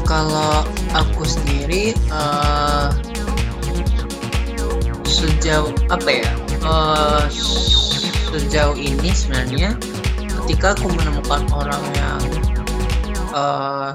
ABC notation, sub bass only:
X:1
M:4/4
L:1/16
Q:1/4=126
K:Bbphr
V:1 name="Sub bass" clef=bass
A,,, z4 z A,,, A,,,3 A,,,4- A,,, z | B,,, z4 z B,,, B,,,4 B,,,4- B,,, | B,,, z4 z B,,, B,,,3 B,,,4 B,,, z | B,,, z4 z B,,, B,,,4 B,,,4- B,,, |
B,,, z4 z B,,, B,,,3 B,,,4- B,,, z | A,,, z4 z A,,, A,,,4 A,,,4- A,,, | A,,, z4 z A,,, A,,,3 A,,,4 A,,, z |]